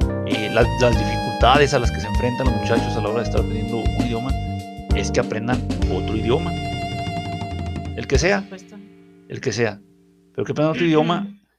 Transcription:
0.00 0.26 G2 medium
0.00 0.94 C3 medium
0.00 0.94 C4 medium
0.00 0.94 E4 medium
0.00 0.02 A#4 medium
0.00 0.76 A#4 medium
0.00 0.94 C5 medium
0.00 0.10 D5 medium
0.00 kick loud
0.00 closed hi-hat medium
0.10 0.80 D5 loud
0.31 0.66 G5 loud
0.31 snare loud
0.31 closed hi-hat medium
0.50 snare soft
0.62 0.87 A1 medium
0.62 0.96 A#5 loud
0.62 kick medium
0.62 closed hi-hat medium
0.92 1.18 G#1 loud
0.92 1.91 G3 medium
0.92 1.90 G#3 medium
0.92 1.90 D#4 medium
0.92 1.91 A#4 medium
0.92 1.92 C5 medium
0.92 1.92 D5 medium
0.92 1.45 G#5 loud
0.92 kick loud
0.92 closed hi-hat loud
1.24 closed hi-hat medium
1.41 1.66 C2 medium
1.41 2.05 G5 loud
1.41 kick medium
1.54 snare loud
1.54 closed hi-hat medium
1.71 closed hi-hat medium
1.84 1.99 D#2 medium
1.84 kick medium
1.84 closed hi-hat medium
2.03 2.27 G#2 medium
2.03 2.49 A#5 loud
2.15 kick medium
2.15 closed hi-hat medium
2.45 2.60 G2 medium
2.45 2.77 G3 medium
2.45 2.74 G#3 medium
2.45 2.75 D#4 medium
2.45 2.76 A#4 medium
2.45 2.77 C5 medium
2.45 2.78 D5 medium
2.45 3.08 G#5 loud
2.45 kick medium
2.45 closed hi-hat medium
2.64 2.74 G#2 loud
2.75 3.01 G#1 loud
2.75 3.27 G#3 medium
2.75 3.27 D#4 medium
2.75 3.28 A#4 medium
2.75 3.28 B4 medium
2.75 snare loud
2.75 closed hi-hat medium
2.79 3.29 F#5 medium
2.95 snare soft
3.07 3.27 D#5 medium
3.07 closed hi-hat medium
3.25 3.35 G#1 medium
3.25 5.22 F5 medium
3.37 3.62 G1 medium
3.37 4.35 G3 medium
3.37 4.35 D4 medium
3.37 4.36 A4 medium
3.37 4.36 A#4 medium
3.37 4.37 F5 medium
3.37 kick loud
3.37 closed hi-hat loud
3.68 closed hi-hat medium
3.86 4.10 A1 medium
3.86 kick medium
3.99 snare loud
3.99 closed hi-hat medium
4.16 closed hi-hat medium
4.29 4.44 G1 medium
4.29 kick medium
4.29 closed hi-hat medium
4.47 4.58 G2 medium
4.59 closed hi-hat medium
4.77 muted fingered electric bass stroke soft
4.77 closed hi-hat soft
4.89 5.15 D2 medium
4.89 5.65 G3 medium
4.89 5.65 D4 medium
4.89 5.65 A4 medium
4.89 5.66 A#4 medium
4.89 5.66 F5 medium
4.89 kick loud
4.89 closed hi-hat medium
5.22 snare soft
5.52 5.77 F#1 medium
5.52 snare medium
5.70 snare medium
5.75 8.17 F3 medium
5.79 8.21 F1 medium
5.79 8.19 D4 medium
5.79 8.21 G4 medium
5.79 kick loud
5.79 crash medium
5.83 8.23 A4 medium
5.83 8.21 F5 medium
5.91 8.25 F5 medium
6.12 high tom soft
6.23 high tom soft
6.32 high tom soft
6.39 high tom medium
6.47 high tom medium
6.57 high tom medium
6.65 mid tom medium
6.73 mid tom medium
6.82 mid tom medium
6.92 mid tom medium
6.99 mid tom medium
7.07 mid tom medium
7.16 mid tom medium
7.25 mid tom medium
7.32 mid tom medium
7.41 mid tom medium
7.51 floor tom medium
7.59 floor tom medium
7.66 floor tom medium
7.76 floor tom medium
7.85 floor tom medium
8.15 kick loud
8.15 crash medium

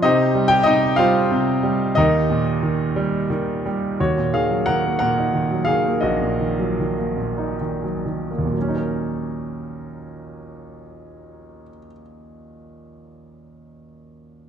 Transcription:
0.02 0.65 C3 medium
0.02 0.48 D#4 medium
0.02 0.48 G4 medium
0.02 0.48 C5 medium
0.02 0.47 D#5 medium
0.35 0.96 G3 soft
0.48 0.66 G4 medium
0.48 0.66 G5 loud
0.63 1.30 C3 medium
0.63 0.96 D#4 medium
0.63 0.95 D#5 medium
0.96 1.62 G3 medium
0.96 1.93 F4 medium
0.96 1.93 C5 medium
0.96 1.99 F5 loud
1.31 1.95 C3 medium
1.63 1.96 G3 medium
1.95 3.95 D#2 medium
1.95 3.28 D#4 medium
1.95 3.28 G4 medium
1.95 3.28 A#4 medium
1.95 3.26 D#5 medium
2.30 3.61 A#2 medium
2.63 3.29 D#3 soft
2.96 3.64 G3 medium
3.30 3.96 D#3 medium
3.66 3.98 G3 soft
4.00 5.98 D#2 soft
4.00 4.31 F#4 soft
4.00 4.34 C#5 medium
4.18 4.99 A#2 soft
4.33 4.67 D#3 soft
4.33 4.64 G#4 soft
4.33 4.67 F5 medium
4.51 5.50 F#3 soft
4.66 5.32 D#3 soft
4.66 4.97 A#4 medium
4.66 4.97 F#5 medium
4.85 5.83 A#3 soft
4.99 6.20 A#2 soft
4.99 5.63 A#4 medium
4.99 5.68 F#5 medium
5.18 6.55 D#4 soft
5.33 5.67 D#3 soft
5.51 6.58 F#3 soft
5.65 6.39 D#3 soft
5.65 5.99 G#4 medium
5.65 5.98 F5 medium
5.85 6.97 A#3 soft
6.01 8.52 A#1 medium
6.01 7.55 F#4 soft
6.01 7.54 D#5 medium
6.22 7.16 A#2 soft
6.40 6.78 D#3 soft
6.59 7.82 F#3 soft
6.79 7.59 D#3 soft
6.98 8.29 A#3 soft
7.17 8.44 A#2 soft
7.38 8.53 D#4 soft
7.61 8.04 D#3 soft
7.83 8.52 F#3 soft
8.06 8.55 D#3 soft
8.31 8.55 A#3 soft
8.38 11.62 D#2 soft
8.45 11.69 A#2 soft
8.53 11.77 F#3 soft
8.61 11.85 C#4 soft
8.68 11.92 D#4 soft
8.76 12.00 A#4 soft

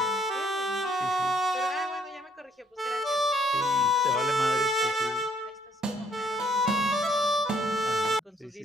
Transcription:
0.02 0.31 A4 medium
0.30 0.87 G4 medium
0.86 2.23 F#4 medium
2.78 3.03 A4 medium
3.04 3.35 D5 medium
3.33 3.63 C#5 medium
3.62 4.18 B4 medium
4.17 5.56 A4 medium
5.83 riq medium
6.12 6.41 A4 medium
6.12 riq soft
6.40 6.68 B4 medium
6.40 riq soft
6.66 6.95 C#5 loud
6.66 riq medium
6.81 riq soft
6.94 7.05 D5 medium
7.04 7.10 E5 medium
7.08 7.45 D5 medium
7.23 riq soft
7.45 7.52 B4 medium
7.49 8.19 A4 medium
7.49 riq medium
7.77 riq soft
8.05 riq soft

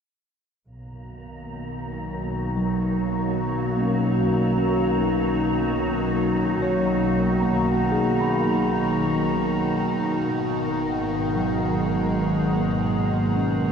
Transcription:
0.65 10.22 B1 medium
0.65 13.71 B2 medium
0.65 13.71 A#3 medium
0.65 13.71 F#4 medium
0.65 13.71 A#5 medium
0.79 13.71 D#3 medium
0.79 13.71 D#4 medium
1.10 10.27 F#3 medium
1.58 12.19 F#4 medium
2.57 3.93 F#3 soft
3.77 4.73 A#3 soft
3.77 4.57 C#4 soft
4.58 6.62 C#4 soft
6.62 7.58 C#5 soft
6.71 8.07 F#4 medium
7.40 9.47 A#3 soft
7.40 8.36 A#5 soft
7.92 9.96 G#4 medium
8.21 10.25 B5 soft
10.26 13.71 G#1 medium
10.60 13.71 G#4 medium
10.76 13.71 G#3 medium
11.36 12.72 F#3 soft
12.56 13.52 A#3 soft
13.36 13.71 C#4 soft

